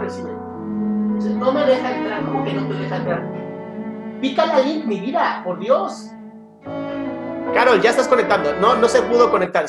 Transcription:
Already playing: F#2 B3
0.25 A3
0.53 E3 G#3
0.81 A3
1.08 B3
1.35 B1 B3
1.63 B3
1.76 D#4
1.89 A3
2.18 D#3 C#4
2.47 A3
2.63 B3
2.77 B3
3.03 A1 F#3 A3 C#4
3.08 A3
6.64 A1 C#4
6.87 E3
7.05 B3 C#4
7.27 E4
7.47 C#4 E4 B4
7.68 E4
7.88 C#4 D4
8.10 A3
8.28 D2 E4 A4 C#5
8.50 F#3
8.69 D4 A4 D5
8.91 F#4
9.11 D4 E4
9.31 F#4

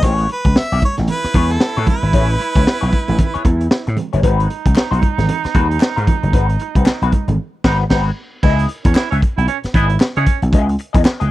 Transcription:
0.02 A1 B3 E4 G#4 C#5, kick, closed hi-hat, muted conga
0.18 closed hi-hat
0.29 B4, closed hi-hat, muted conga
0.45 C#2, muted clean electric guitar stroke, kick, closed hi-hat
0.56 E5, muted clean electric guitar stroke, snare
0.71 B1 B3 E4 G#4 D#5, closed hi-hat
0.82 C#5, kick, closed hi-hat, muted conga, high conga
0.97 A1, muted clean electric guitar stroke, snare, closed hi-hat, low conga
1.08 E4 B4, muted clean electric guitar stroke, closed hi-hat, muted conga, low conga
1.23 muted slap bass stroke, muted clean electric guitar stroke, snare, closed hi-hat
1.34 E2 B3 E4 G#4 C#5, kick, closed hi-hat, high conga
1.50 A4, muted clean electric guitar stroke, closed hi-hat
1.60 muted clean electric guitar stroke, snare, muted conga
1.76 A2 B3 E4 G#4 C#5, closed hi-hat
1.87 B4, kick, closed hi-hat, muted conga, high conga, low conga
2.03 G#1, muted clean electric guitar stroke, closed hi-hat
2.13 A1 B3 E4 G#4 C#5, kick, closed hi-hat
2.30 muted clean electric guitar stroke, closed hi-hat
2.40 muted clean electric guitar stroke, closed hi-hat, muted conga
2.55 C#2 B3 E4 G#4 C#5, kick, closed hi-hat
2.67 snare, muted conga
2.81 B1 B3 E4 G#4 C#5, closed hi-hat
2.93 kick, closed hi-hat, high conga
3.08 A1, muted clean electric guitar stroke, closed hi-hat, low conga
3.18 muted clean electric guitar stroke, kick, closed hi-hat, low conga
3.34 B3 E4 G#4 C#5, muted slap bass stroke, closed hi-hat
3.45 E2, kick, closed hi-hat, muted conga, high conga
3.61 muted clean electric guitar stroke, closed hi-hat
3.71 muted clean electric guitar stroke, snare
3.87 A2, muted clean electric guitar stroke, closed hi-hat
3.97 closed hi-hat, high conga, low conga
4.13 F#1 B3 E4 G#4 C#5, closed hi-hat
4.23 G#1 G#3 C4 D#4 F#4 B4, kick, closed hi-hat, muted conga
4.40 closed hi-hat
4.50 closed hi-hat, muted conga
4.65 C2, muted clean electric guitar stroke, kick, closed hi-hat
4.76 muted clean electric guitar stroke, snare, clap
4.91 B1 G#3 C4 F#4 C5, closed hi-hat
5.02 muted clean electric guitar stroke, kick, closed hi-hat, muted conga, high conga
5.18 G#1, muted clean electric guitar stroke, snare, closed hi-hat, low conga
5.29 muted clean electric guitar stroke, closed hi-hat, muted conga, low conga
5.44 muted clean electric guitar stroke, muted slap bass stroke, snare, closed hi-hat
5.54 D#2 G#3 C4 F#4 B4, kick, closed hi-hat, muted conga, high conga
5.70 muted clean electric guitar stroke, closed hi-hat
5.80 muted clean electric guitar stroke, snare, clap
5.96 G#2 G#3 C4 F#4 B4, closed hi-hat
6.06 muted clean electric guitar stroke, kick, closed hi-hat, muted conga, high conga, low conga
6.23 F#1, muted clean electric guitar stroke, closed hi-hat
6.33 G#1 G#3 C4 F#4 B4, kick, closed hi-hat
6.49 muted clean electric guitar stroke, closed hi-hat
6.59 muted clean electric guitar stroke, closed hi-hat, muted conga
6.75 C2 G#3 C4 F#4 B4, kick, closed hi-hat
6.86 muted clean electric guitar stroke, snare, clap, muted conga
7.02 B1 G#3 C4 F#4 B4, closed hi-hat
7.12 kick, closed hi-hat, muted conga, high conga
7.28 G#1, muted clean electric guitar stroke, closed hi-hat, low conga
7.64 G#1 G#3 C4 D#4 F#4 B4, kick, snare, crash
7.90 G#1 G#3 C4 D#4 F#4 B4, kick, snare, crash
8.43 C#2 B3 E4 G#4 D#5, kick, crash
8.59 closed hi-hat
8.69 closed hi-hat
8.84 E2 C#4, muted clean electric guitar stroke, kick, closed hi-hat
8.95 E4, muted clean electric guitar stroke, snare, clap
9.11 C#2 B3 C#4 E4 G#4 E5, closed hi-hat
9.22 kick, closed hi-hat
9.37 B1 E4, muted clean electric guitar stroke, closed hi-hat
9.48 C#4, muted clean electric guitar stroke, closed hi-hat
9.64 muted slap bass stroke, muted clean electric guitar stroke, snare, closed hi-hat
9.74 G#1 B3 E4 G#4 D#5, kick, closed hi-hat
9.89 muted clean electric guitar stroke, closed hi-hat
10.00 muted clean electric guitar stroke, snare, clap
10.16 C#3 B3 C#4 E4 G#4 D#5, closed hi-hat
10.26 kick, closed hi-hat
10.42 B1, muted clean electric guitar stroke, closed hi-hat
10.53 C#2 B3 E4 G#4 D#5, kick, closed hi-hat
10.69 muted clean electric guitar stroke, closed hi-hat
10.79 muted clean electric guitar stroke, closed hi-hat
10.93 E2 B3 E4 G#4 D#5, kick, closed hi-hat
11.05 snare, clap
11.20 C#2 B3 E4 G#4 D#5, closed hi-hat

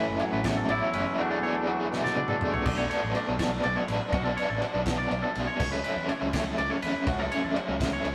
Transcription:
Already playing: A2 E3 F#3 A3 C#4 E4 B4
0.08 F#1
0.19 E3 F#3 A3 C#4 E4 C#5, ride
0.32 A1 B4
0.44 E2 E3 A3 C#4 E4 C#5, kick, snare, ride
0.57 A4
0.68 A1 E3 A3 C#4 E4 D5, ride
0.82 C#5
0.93 F#1 E3 A3 C#4 E4 B4, ride
1.18 E2 E3 F#3 A3 B3 D4 F#4 G#4
1.30 A4
1.42 E3 B3 D4 G#4 C#5
1.55 A4
1.67 E3 F#3 B3 D4 F#4 G#4
1.91 B2 E3 B3 D4 G#4, snare
2.04 D5, snare
2.15 E3 B3 D4 G#4, high tom
2.28 A4, mid tom
2.41 E3 A3 B3 D4 G#4, mid tom
2.53 C#5, floor tom
2.65 B1 B2 F#3 B3 D4 D5, kick, crash
2.78 C#5
2.90 B2 F#3 B3 D4 C#5, ride
3.03 A1
3.15 B2 F#3 B3 D4 D5, ride
3.27 B1 B4
3.39 B2 F#3 B3 D4 C#5, kick, snare, ride
3.51 A4
3.63 B1 B2 F#3 B3 D4 D5, ride
3.76 C#5
3.88 A1 B2 F#3 B3 D4 B4, ride
4.12 B1 B2 F#3 B3 D4 F#4, kick, ride
4.24 A4
4.37 B2 F#3 B3 D4 C#5, ride
4.49 A1 A4
4.61 B2 F#3 B3 D4 F#4, ride
4.74 B1
4.86 B2 F#3 B3 D4, kick, snare, ride
4.98 D5
5.10 B1 B2 F#3 B3 D4, ride
5.22 A4
5.35 B1 B2 F#3 B3 D4, ride
5.47 C#5
5.59 C#2 C#3 F#3 A3 C#4 C#5, kick, crash
5.72 B4
5.84 C#3 F#3 A3 C#4 B4, ride
5.96 E2
6.08 C#3 F#3 A3 C#4 C#5, ride
6.21 C#2 B4
6.33 C#3 F#3 A3 C#4 C#5, kick, snare, ride
6.45 A4
6.58 C#2 C#3 F#3 A3 C#4 D5, ride
6.70 C#5
6.82 E2 C#3 F#3 A3 C#4 B4, ride
7.06 C#2 C#3 F#3 A3 C#4 F#4, kick, ride
7.19 A4
7.31 C#3 F#3 A3 C#4 C#5, ride
7.44 E2 A4
7.55 C#3 F#3 A3 C#4 F#4, ride
7.69 C#2
7.79 C#3 F#3 A3 C#4, kick, snare, ride
7.93 C#5
8.04 C#2 C#3 F#3 A3 C#4, ride

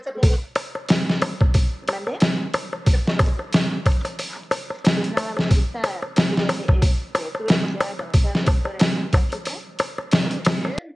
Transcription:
0.23 kick, open hi-hat, darbuka tek
0.55 open hi-hat, darbuka tek
0.75 darbuka tek
0.89 snare, open hi-hat, darbuka tek
1.10 snare
1.22 open hi-hat, darbuka tek
1.41 kick, darbuka tek
1.54 kick, open hi-hat, darbuka tek
1.88 open hi-hat, darbuka tek
2.07 darbuka tek
2.20 snare, open hi-hat, darbuka tek
2.54 open hi-hat, darbuka tek
2.73 darbuka tek
2.86 kick, open hi-hat, darbuka tek
3.07 snare
3.19 kick, open hi-hat, darbuka tek
3.39 darbuka tek
3.52 snare, open hi-hat, darbuka tek
3.86 kick, open hi-hat, darbuka tek
4.05 closed hi-hat, darbuka tek
4.19 open hi-hat, darbuka tek
4.51 open hi-hat, darbuka tek
4.70 darbuka tek
4.84 snare, open hi-hat, darbuka tek
5.04 closed hi-hat
5.17 open hi-hat, darbuka tek
5.37 snare, darbuka tek
5.50 kick, open hi-hat, darbuka tek
5.84 open hi-hat, darbuka tek
6.02 darbuka tek
6.16 snare, open hi-hat, darbuka tek
6.37 snare
6.49 open hi-hat, darbuka tek
6.68 kick, darbuka tek
6.82 kick, open hi-hat, darbuka tek
7.15 open hi-hat, darbuka tek
7.35 darbuka tek
7.48 snare, open hi-hat, darbuka tek
7.80 open hi-hat, darbuka tek
7.99 darbuka tek
8.14 kick, open hi-hat, darbuka tek
8.35 snare
8.46 kick, open hi-hat, darbuka tek
8.65 darbuka tek
8.79 snare, open hi-hat, darbuka tek
9.13 kick, open hi-hat, darbuka tek
9.32 closed hi-hat, darbuka tek
9.45 open hi-hat, darbuka tek
9.79 open hi-hat, darbuka tek
9.98 darbuka tek
10.11 snare, open hi-hat, darbuka tek
10.31 closed hi-hat
10.45 snare, open hi-hat, darbuka tek
10.65 darbuka tek

